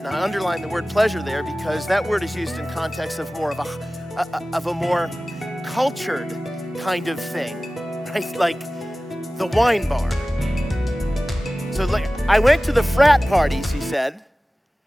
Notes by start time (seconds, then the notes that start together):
Already playing: E5
0.10 E2 B2 C#3 F#3 A3 B3 E4 F#5, cabasa
0.28 cabasa
0.41 E4, cabasa
0.57 cabasa, claves
0.70 G#4, cabasa
0.87 cabasa
0.99 D5 G#5, cabasa
1.16 cabasa
1.29 F#4 A5, cabasa
1.46 E4, cabasa
1.59 cabasa
1.75 D5, cabasa
1.88 F#5, cabasa
2.04 B4, cabasa
2.18 cabasa
2.34 F#4, cabasa
2.47 E3 B3 E5, cabasa
2.63 cabasa
2.76 A4, cabasa
2.92 cabasa, claves
3.06 B4 D5, cabasa
3.22 cabasa
3.35 E5, cabasa
3.51 cabasa, claves
3.65 B4, cabasa
3.81 E5, cabasa
3.94 cabasa
4.10 A4, cabasa
4.23 cabasa
4.39 E4, cabasa
4.53 cabasa
4.69 E4, cabasa
4.80 C#3 F#3 B3 E4 F#4 E5, cabasa
4.84 G#4
4.99 cabasa
5.12 E4, cabasa
5.28 cabasa, claves
5.41 G#4 F#5, cabasa
5.58 cabasa
5.71 D5, cabasa
5.87 cabasa
6.00 F#4 E5, cabasa
6.16 E4, cabasa
6.29 cabasa
6.46 D5, cabasa
6.59 cabasa
6.75 B4, cabasa
6.88 cabasa
7.04 F#4, cabasa
7.17 B3 D5, cabasa
7.34 cabasa
7.47 G#4, cabasa
7.63 cabasa, claves
7.76 B4 E5, cabasa
7.93 cabasa
8.06 E5, cabasa
8.22 cabasa, claves
8.35 B4, cabasa
8.51 E5, cabasa
8.65 cabasa
8.81 G#4, cabasa
8.94 cabasa
9.10 E4, cabasa
9.23 cabasa
9.40 E4, cabasa
9.52 C#3 F#3 A3 B3 E4 A4 B4 D5, kick, open hi-hat, cabasa
9.69 open hi-hat, claves
9.82 E1 E4, cabasa
9.99 open hi-hat, cabasa
10.11 G#4 C#5, kick, clap, open hi-hat, cabasa
10.28 E1, open hi-hat
10.38 C#3 F#3 A3 B3 E4 D5, cabasa
10.57 cabasa, claves
10.70 B1 F#4 B4, kick, open hi-hat, cabasa
10.87 E4, open hi-hat
11.00 E1, cabasa
11.16 D5, open hi-hat, cabasa
11.29 E1, kick, clap, open hi-hat, cabasa
11.44 C#3 F#3 B3 E4 A4 B4, open hi-hat, claves
11.59 cabasa
11.75 E1 F#4, open hi-hat, cabasa
11.87 C#3 F#3 B3 E4 A4 C#5, kick, open hi-hat, cabasa
12.05 open hi-hat
12.18 E1 A4 D5, cabasa
12.34 open hi-hat, cabasa, claves
12.47 B4, kick, clap, open hi-hat, cabasa
12.63 E1, open hi-hat
12.74 C#3 F#3 B3 E4 E5, cabasa
12.78 A4
12.93 open hi-hat, cabasa
13.05 B1 B4, kick, open hi-hat, cabasa
13.22 E5, open hi-hat, claves
13.35 E1, cabasa
13.51 A4, clap, open hi-hat, cabasa
13.64 E1, kick, clap, open hi-hat, cabasa
13.80 C#3 F#3 B3 E4 A4, open hi-hat